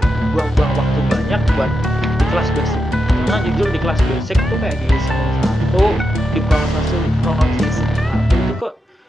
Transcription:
0.02 D1 D2 A2 B4, kick, ride
0.20 D1 D2 A2
0.38 A4, ride
0.57 C2 C3 G3 C4, kick
0.75 ride
1.10 D1 D2 A2 D5, snare, ride
1.28 D1 D2 A2
1.48 D1 D2 A2 B4, kick, ride
1.64 D1 D2 A2
1.83 D1 D2 A2 F#4, ride
2.01 D1 D2 A2
2.20 D1 D2 A2 D3 A4, kick, ride
2.56 ride
2.73 D1 D2 A2 G4
2.91 D1 D2 A2 B4, ride
3.09 E1 E2 B2, kick
3.26 D1 D2 A2 F#5, snare, ride
3.45 D1 D2 A2
3.63 D5, ride
3.80 D1 D2 A2
3.98 B1 B2 F#3, kick, ride
4.34 D1 D2 A2, kick, ride
4.39 D5
4.52 D1 D2 A2
4.71 ride
4.89 C2 C3 G3 C4 B5, kick
5.07 A5, ride
5.42 D1 D2 A2, snare, ride
5.59 D1 D2 A2
5.79 D1 D2 A2, kick, ride
5.95 D1 D2 A2
6.00 F#5
6.13 D1 D2 A2, ride
6.18 D5
6.31 D1 D2 A2
6.51 D1 D2 A2 D3 F#5, kick, crash
6.87 ride
7.04 D1 D2 A2
7.21 D1 D2 A2, ride
7.40 E1 E2 B2, kick
7.58 D1 D2 A2, snare, ride
7.63 D5
7.76 D1 D2 A2
7.95 E5, ride
8.13 D1 D2 A2
8.30 B1 B2 F#3, kick, ride

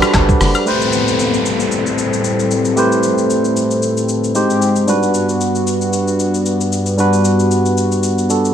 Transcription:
Already playing: G3 D4 F#4 A4 B4 C5 D5
0.02 cross-stick, high agogo, shaker
0.14 G1, kick, clap, low woodblock, shaker
0.29 kick, shaker
0.40 F#1, cross-stick, open hi-hat, shaker
0.55 high agogo, shaker
0.66 A2 G3 A3 C4 G4 A4 B4 C5, downlifter, shaker
0.81 shaker
0.93 shaker
1.08 shaker
1.19 shaker
1.34 shaker
1.46 shaker
1.60 shaker
1.72 shaker
1.86 shaker
1.98 shaker
2.13 shaker
2.24 shaker
2.39 shaker
2.51 shaker
2.65 shaker
2.76 A3 G4 B4 C5, shaker
2.92 shaker
3.03 shaker
3.18 shaker
3.30 shaker
3.45 shaker
3.57 shaker
3.71 shaker
3.82 shaker
3.97 shaker
4.09 shaker
4.24 shaker
4.35 G#2 G#3 C4 D#4 G4 C5, shaker
4.50 shaker
4.62 shaker
4.76 shaker
4.87 G2 G3 B3 D4 F#4 B4, shaker
5.03 shaker
5.14 shaker
5.29 shaker
5.41 shaker
5.55 shaker
5.67 shaker
5.81 shaker
5.93 shaker
6.08 shaker
6.20 shaker
6.34 shaker
6.46 shaker
6.61 shaker
6.72 shaker
6.86 shaker
6.97 G3 D4 F#4 B4, shaker
7.13 shaker
7.25 shaker
7.39 shaker
7.51 shaker
7.66 shaker
7.77 shaker
7.92 shaker
8.03 shaker
8.18 shaker
8.29 G3 D4 F#4 A4, shaker
8.45 shaker

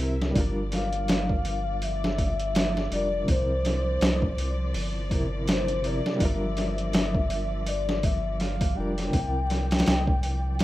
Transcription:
Already playing: C2 C3 F3 A#4 E5
0.00 C4 E4 A#4
0.22 snare
0.31 G3 D4 D5
0.35 G1 F3 F4, kick, open hi-hat
0.40 A#4
0.72 F5, snare, open hi-hat
0.93 closed hi-hat
1.08 snare, open hi-hat
1.29 kick
1.45 open hi-hat
1.82 E5, open hi-hat
2.04 snare
2.18 kick, open hi-hat
2.40 closed hi-hat
2.55 snare, open hi-hat
2.77 snare
2.90 F1 G3 D4 F4 D5, open hi-hat
2.95 A#4
3.24 C3 C4, kick, open hi-hat
3.28 C2 E4 C5
3.34 A#4
3.65 snare, open hi-hat
4.01 C2, snare, open hi-hat
4.22 kick
4.38 open hi-hat
4.74 G1, open hi-hat
5.09 C3 C4 E4, kick, open hi-hat
5.14 A#4
5.47 C5, snare, open hi-hat
5.68 closed hi-hat
5.82 C3 C4 E4, open hi-hat
5.86 A#4 D5
6.06 snare
6.16 G3 D4
6.20 G1 F4 E5, kick, open hi-hat
6.25 A#4
6.57 snare, open hi-hat
6.78 closed hi-hat
6.93 E5, snare, open hi-hat
7.14 kick
7.30 open hi-hat
7.66 D5, open hi-hat
7.89 snare
8.03 E5, kick, open hi-hat
8.40 F5, snare, open hi-hat
8.61 kick, open hi-hat
8.75 F1 G3 D4 F4 G5
8.80 A#4
8.98 snare, open hi-hat
9.10 C3 C4, kick, open hi-hat
9.14 C2 E4
9.19 A#4
9.50 snare, open hi-hat
9.71 snare, open hi-hat
9.79 snare, open hi-hat
9.86 C2, snare, open hi-hat
10.07 kick
10.23 open hi-hat
10.59 open hi-hat

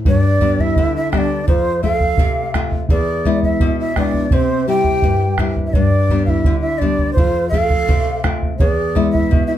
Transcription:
0.05 G2 D4 D5, bombo low
0.40 G3 B3 D4, bombo low
0.59 E4 E5, bombo low
0.76 D3, bombo low
0.96 E4 E5
1.12 G3 B3 D4 E5, bombo rim, bombo low
1.18 D5
1.48 F2 F4 C5, bombo low
1.83 A3 C4 F4 A4 F5, bombo low
2.00 bombo low
2.17 C3, bombo low
2.54 A3 C4 F4, bombo rim, bombo low
2.72 bombo low
2.89 E2 G#4 D5, bombo low
3.25 G#3 B3 E4, bombo low
3.42 E4 E5, bombo low
3.60 B2, bombo low
3.79 E4 E5
3.96 G#3 B3 D4 E4 D5, bombo rim, bombo low
4.14 bombo low
4.31 C3 C4 C5, bombo low
4.67 G3 C4 E4 G4 G5
4.84 bombo low
5.02 G2, bombo low
5.38 G3 C4 E4, bombo rim, bombo low
5.56 bombo low
5.67 E4 E5
5.73 G2 D4 D5, bombo low
6.09 G3 B3 D4, bombo low
6.26 E4 E5 F5, bombo low
6.44 D3, bombo low
6.60 E4 E5
6.78 G3 B3 D4 D5, bombo low
6.82 D4
6.99 bombo low
7.13 F4 C5, bombo low
7.18 F2
7.49 A3 C4 A4 F5, bombo low
7.54 F4
7.70 bombo low
7.89 C3, bombo low
8.24 A3 C4 F4, bombo rim, bombo low
8.42 bombo low
8.59 E2 G#4 D5, bombo low
8.95 G#3 B3 E4, bombo low
9.11 E4 E5, bombo low
9.31 B2, bombo low
9.47 E4 E5

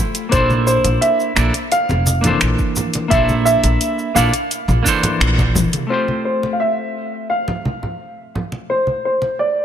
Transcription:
Already playing: A3 E4 F4 G4 C5
0.15 closed hi-hat, cabasa
0.29 A#1 A#3 D4 E4 C5, kick, closed hi-hat, cabasa
0.34 A4 C5
0.50 high conga, cabasa
0.67 C5, cabasa
0.84 A#1, closed hi-hat, muted conga, cabasa
1.01 E5, closed hi-hat, cabasa
1.20 cabasa
1.36 A#1 A#3 D4 E4 A4 D5, finger snap, cabasa
1.54 closed hi-hat, cabasa
1.72 F5, closed hi-hat, cabasa
1.89 F1, muted conga, low conga, cabasa
2.06 high conga, cabasa
2.21 E3 A#3 D4, closed hi-hat, low conga, cabasa
2.26 A4 C5
2.41 A#1, finger snap, closed hi-hat, cabasa
2.59 kick, cabasa
2.76 low conga, cabasa
2.94 closed hi-hat, muted conga, cabasa
3.08 A#1 A#3 D4 E4 E5, kick, closed hi-hat, cabasa
3.13 A4 C5
3.29 high conga, cabasa
3.45 E5, cabasa
3.63 A#1, closed hi-hat, muted conga, cabasa
3.81 closed hi-hat, cabasa
3.99 cabasa
4.15 A#1 A#3 D4 E4 A4 D5 F5, cabasa
4.33 closed hi-hat, cabasa
4.51 closed hi-hat, cabasa
4.68 A#1, muted conga, low conga, cabasa
4.83 E3 A#3 D4, kick, cabasa
4.88 A4 C5
5.03 closed hi-hat, low conga, cabasa
5.20 A#1, finger snap, closed hi-hat, cabasa
5.38 kick, muted conga, cabasa
5.55 kick, high tom, low conga, cabasa
5.73 closed hi-hat, mid tom, cabasa
5.87 A3 C4 F4 C5
5.92 G4 C5
6.08 high conga
6.25 C5
6.43 muted conga
6.53 F5
6.60 E5
7.30 F5
7.48 muted conga, low conga
7.65 high conga
7.83 low conga
8.35 low conga
8.52 muted conga
8.70 C5
8.87 high conga
9.05 C5
9.22 muted conga
9.39 D5

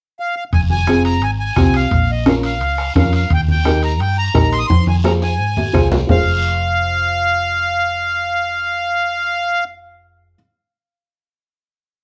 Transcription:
0.20 F5
0.36 F5
0.53 F1 G#5, bombo low, high conga, high timbale, long guiro
0.70 G#5, high conga
0.87 C4 F4 G#4, bombo rim, high conga, high timbale, short guiro
1.05 A#5, high timbale, short guiro
1.22 G#1 G#5, high conga, high timbale, long guiro
1.40 G#5
1.56 C2 C4 F4 G4, bombo low, bombo rim, high conga, high timbale, low timbale, short guiro
1.74 F5, high timbale, short guiro
1.91 A#1, bombo low, high conga, high timbale, long guiro
2.11 D#5
2.26 C#4 F4 A#4 F5, bombo rim, high conga, high timbale, short guiro
2.43 F5, high timbale, short guiro
2.61 C#2, high conga, high timbale, long guiro
2.78 bombo rim
2.95 F2 C#4 F4 A#4 F5, bombo low, bombo rim, high conga, high timbale, low timbale, short guiro
3.13 F5, high timbale, short guiro
3.30 D#2 G5, bombo low, high conga, high timbale, long guiro
3.48 G5, high conga
3.65 D#4 G4 A#4, bombo rim, high conga, high timbale, short guiro
3.82 A#5, high timbale, short guiro
4.00 G2 G5, high conga, high timbale, long guiro
4.18 A#5
4.34 A#1 D#4 G4 A#4, bombo low, bombo rim, high conga, high timbale, low timbale, short guiro
4.53 C6, high timbale, short guiro
4.59 D#6
4.67 F2 C6, bombo low, high timbale, long guiro
4.87 G#5, high conga, high timbale
5.04 F4 G#4 C5 A#5, bombo rim, high conga, low timbale, short guiro
5.22 G#5, high timbale, short guiro
5.39 G#2, high conga, long guiro
5.57 high conga, low timbale
5.73 C2 F4 G#4 C5, bombo low, bombo rim, high conga, low timbale, short guiro
5.91 low conga, low timbale, short guiro
6.07 F1 F4 G#4 C5 F5, bombo low, low conga, low timbale, long guiro

